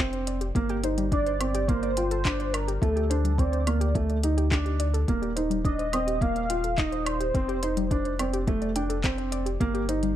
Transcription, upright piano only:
0.00 C4
0.56 A#3
0.83 D#4
1.12 D4
1.41 C4
1.69 A#3
1.98 F4
2.26 D4
2.82 A3
3.10 D4
3.39 C4
3.67 A#3
3.95 A3
4.24 D#4
4.52 D4
5.09 A#3
5.37 D#4
5.65 D4
5.94 C4
6.22 A#3
6.50 F4
6.78 D#4
7.35 C4
7.63 D#4
7.92 D4
8.19 C4
8.48 A3
8.76 D4
9.04 C4
9.61 A#3
9.89 D#4

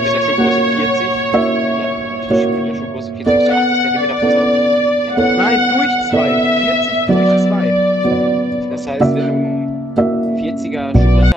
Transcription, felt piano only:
Already playing: A#2 A#3 F#4 E5
0.38 A#3 F#4 F#5
1.33 A#3 F#4 E5
2.30 A#3 F#4 C#5
3.26 B3 A4 D5
4.22 B3 A4 D5
5.17 B3 A4 C#5
6.12 B3 A4 D5
7.09 F#3 B3 F#4 D5
8.04 B3 F#4 C#5
8.12 D5
9.00 C#3 A#3 F#4 E5
9.97 A#3 F#4 E5
10.94 B2 F#3 B3 F#4 D5

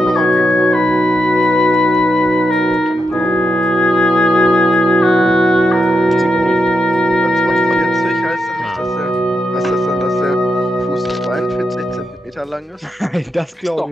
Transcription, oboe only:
Already playing: D#5
0.16 C#5
0.73 B4
2.50 A#4
3.12 G#4
5.02 F#4
5.72 A#4
8.76 D#5

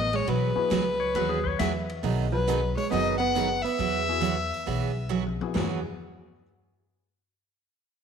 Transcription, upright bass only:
Already playing: A1
0.27 B1
0.56 muted upright bass stroke
0.71 C#2
1.15 D#2
1.59 E2
2.03 B1
2.91 F#1
3.80 E2
4.68 B1
5.55 E2

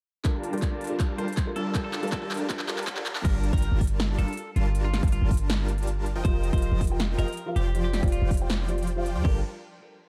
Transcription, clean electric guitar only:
0.25 D5
0.53 D5
1.18 C5
1.56 A4
1.84 A4
2.12 A4
3.25 A#4
3.53 A#4
4.19 A4
4.56 F4
4.84 F4
5.12 F4
6.25 C5
6.53 C5
7.18 A#4
7.56 G4
7.84 G4
8.12 F4
9.25 G4

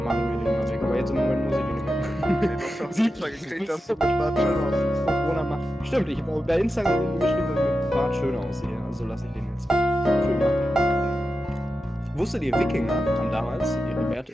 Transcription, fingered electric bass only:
0.11 C#2
0.46 C#2
0.82 B1
1.18 C#2
1.71 C#2
2.25 C#2
4.03 C#2
4.56 C#2
5.09 C#2
5.80 C#2
6.15 A#1
6.51 A#1
6.86 B1
7.40 B1
7.93 B1
8.64 B1
9.00 A#1
9.36 B1
9.71 C#2
10.24 C#2
10.78 C#2
11.48 C#2
11.83 A#1
12.18 A#1
12.54 B1
13.08 B1
13.61 B1

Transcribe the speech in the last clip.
mache ich mir den immer weg, aber jetzt im Moment muss ich den nicht wegmachen. Nee, du hast doch Dienstag gekriegt, dass du mit Bart schön aussiehst. Corona macht. Stimmt, ich habe auch bei Instagram mir geschrieben, dass ich mit Bart schöner aussehe. Also lasse ich den jetzt. Für immer. Wusstet ihr, Wikinger haben damals ihre Bärte